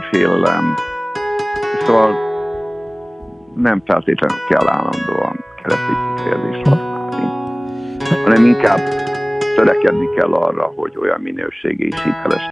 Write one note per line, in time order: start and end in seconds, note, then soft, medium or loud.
0.00 1.34 E3 medium
0.00 0.13 C#5 medium
0.00 1.56 E5 medium
0.14 2.05 C#5 medium
0.46 0.77 B4 medium
0.78 2.82 B4 medium
1.15 1.39 G#4 medium
1.39 1.55 G#4 medium
1.56 3.82 G#4 medium
1.62 4.06 F#4 medium
1.81 4.76 E3 medium
1.86 4.47 E4 medium
4.29 5.32 B4 medium
4.61 6.33 E5 medium
4.93 5.32 C#5 medium
5.32 5.72 B4 medium
5.70 8.03 B2 medium
5.70 7.76 B4 medium
6.18 8.04 F#3 soft
6.65 8.51 B3 soft
7.12 8.98 C#4 soft
8.00 10.91 C#3 medium
8.05 9.96 C#5 loud
8.36 10.79 F#4 medium
8.66 8.71 G#4 loud
8.72 8.77 G#4 medium
8.78 8.86 G#4 medium
8.86 8.91 G#4 medium
8.91 8.98 G#4 medium
8.99 9.06 G#4 medium
9.06 9.14 G#4 medium
9.14 9.41 G#4 medium
9.41 9.72 G#4 loud
9.72 9.87 A4 loud
9.87 10.03 A#4 loud
10.03 11.46 B4 loud
11.92 12.50 E3 medium
11.97 12.50 E5 medium
12.31 12.50 G#5 medium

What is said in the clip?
félelem, Szóval nem feltétlenül kell állandóan keresztény kifejezést hm. használni, hanem inkább törekedni kell arra, hogy olyan minőségi és hiteles